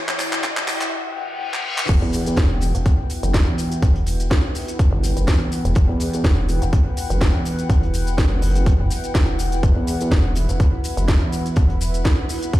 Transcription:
Already playing: E3 E4 G4 F#5 G5, riser
0.08 clap, closed hi-hat
0.19 clap, closed hi-hat, open hi-hat, shaker
0.33 clap, closed hi-hat, shaker
0.43 kick, snare, clap, closed hi-hat, shaker
0.57 clap
0.68 clap, open hi-hat, shaker
0.81 clap, closed hi-hat, shaker
0.92 reverse cymbal
1.54 clap
1.78 clap
1.89 E1 E4 B4 F#5 G5, kick, closed hi-hat, crash, impact, shaker
2.02 E2
2.12 closed hi-hat, open hi-hat, shaker
2.26 closed hi-hat, shaker
2.36 E1, kick, snare, closed hi-hat, shaker
2.61 closed hi-hat, open hi-hat, shaker
2.75 E1, closed hi-hat, shaker
2.86 kick, closed hi-hat, shaker
3.10 closed hi-hat, open hi-hat, shaker
3.23 F#1, closed hi-hat, shaker
3.34 E1, kick, snare, closed hi-hat, shaker
3.47 E2
3.58 closed hi-hat, open hi-hat, shaker
3.72 closed hi-hat, shaker
3.82 E1, kick, closed hi-hat, shaker
3.96 closed hi-hat
4.06 closed hi-hat, open hi-hat, shaker
4.20 closed hi-hat, shaker
4.31 kick, snare, closed hi-hat, shaker
4.55 open hi-hat, shaker
4.68 closed hi-hat, shaker
4.79 E1, kick, closed hi-hat, shaker
4.93 G1
5.03 snare, closed hi-hat, open hi-hat, shaker
5.17 F#1, closed hi-hat, shaker
5.27 E2, kick, snare, closed hi-hat, shaker
5.52 closed hi-hat, open hi-hat, shaker
5.65 E1, closed hi-hat, shaker
5.75 E1, kick, closed hi-hat, shaker
5.89 E2
6.00 closed hi-hat, open hi-hat, shaker
6.14 closed hi-hat, shaker
6.24 E1, kick, snare, closed hi-hat, shaker
6.49 closed hi-hat, open hi-hat, shaker
6.62 E1, closed hi-hat, shaker
6.73 kick, closed hi-hat, shaker
6.97 closed hi-hat, open hi-hat, shaker
7.10 F#1, closed hi-hat, shaker
7.21 E1, kick, snare, closed hi-hat, shaker
7.34 E2
7.45 closed hi-hat, open hi-hat, shaker
7.59 closed hi-hat, shaker
7.70 E1, kick, closed hi-hat, shaker
7.83 closed hi-hat
7.94 closed hi-hat, open hi-hat, shaker
8.07 closed hi-hat, shaker
8.18 F#1, kick, snare, closed hi-hat, shaker
8.42 F#1, open hi-hat, shaker
8.55 closed hi-hat, shaker
8.66 kick, closed hi-hat, shaker
8.80 F#1
8.91 snare, closed hi-hat, open hi-hat, shaker
9.04 closed hi-hat, shaker
9.14 E1, kick, snare, closed hi-hat, shaker
9.39 closed hi-hat, open hi-hat, shaker
9.52 closed hi-hat, shaker
9.63 E1 B5, kick, closed hi-hat, shaker
9.76 E2
9.87 closed hi-hat, open hi-hat, shaker
10.01 closed hi-hat, shaker
10.12 E1, kick, snare, closed hi-hat, shaker
10.35 closed hi-hat, open hi-hat, shaker
10.49 E1, closed hi-hat, shaker
10.60 kick, closed hi-hat, shaker
10.84 closed hi-hat, open hi-hat, shaker
10.97 F#1, closed hi-hat, shaker
11.08 E1, kick, snare, closed hi-hat, shaker
11.21 E2
11.32 closed hi-hat, open hi-hat, shaker
11.46 closed hi-hat, shaker
11.56 E1, kick, closed hi-hat, shaker
11.70 closed hi-hat
11.81 closed hi-hat, open hi-hat, shaker
11.94 closed hi-hat, shaker
12.05 kick, snare, closed hi-hat, shaker
12.29 open hi-hat, shaker
12.42 closed hi-hat, shaker
12.53 E1, kick, closed hi-hat, shaker

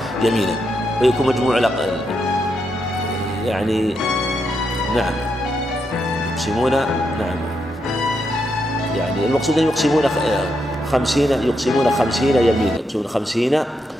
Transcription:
Already playing: A1 A2 E3 A3 C4 E4 A4 A5
0.14 A1 A2 E3 G#3 A3 C#4 A5
0.18 G#3
0.65 G#5
1.14 F#5
1.61 E5
1.86 C#5
2.07 F#1 F#2 F#3 A3 C#4 F#4 G#4 G#5
2.11 G#4
2.58 F#5
3.98 B1 B2 D3 B3 C#4 F#4 B4 C#6
4.48 B5
4.96 G#5
5.45 F#5
5.70 D5
5.90 E2 D3 E3 A3 B3 D4 E4 A4 A5
5.94 E4
6.41 G#5
6.85 E2 D3 E3 G#3 B3 D4 E4 G#4
6.90 E4
7.83 A1 A2 C#3 A3 B3 C#4 A4 B5
7.88 E4
8.34 A5
8.82 E5
9.17 F#5
9.54 G#5
9.76 D2 D3 F3 A3 D4 E4 A5
11.66 E2 E3 G#3 B3 E4 G#4 G#5
12.17 F#5
12.64 E5

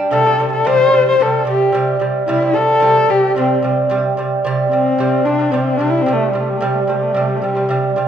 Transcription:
0.11 C3 G3 A4
0.24 C3 G3
0.38 C3 G3
0.53 A4
0.65 C3 G3 C5
0.92 C3 G3
1.09 C5
1.20 C3 G3 A4
1.45 C3 G3
1.50 G4
1.72 C3 G3
2.00 C3 G3
2.27 C3 G3 E4
2.41 C3 G3
2.54 C3 G3 A4
2.80 C3 G3
3.08 C3 G3 G4
3.36 C3 G3 C4
3.62 C3 G3
3.90 C3 G3
4.17 C3 G3
4.45 C3 G3
4.70 C3 G3 C4
4.98 C3 G3
5.25 C3 G3 D4
5.39 C3 G3
5.51 C3 G3 C4
5.77 C3 G3 D4
5.90 E4
6.01 C4
6.06 C3 G3
6.13 A3
6.31 C3 G3
6.35 G3
6.40 A3
6.49 G3
6.57 C3 A3
6.62 G3
6.74 A3
6.80 G3
6.87 C3 G3 A3
6.96 G3
7.02 A3
7.12 C3 G3
7.17 G3 A3
7.28 G3
7.36 A3
7.42 C3 G3
7.55 C3 G3
7.69 C3 G3
7.96 C3 G3

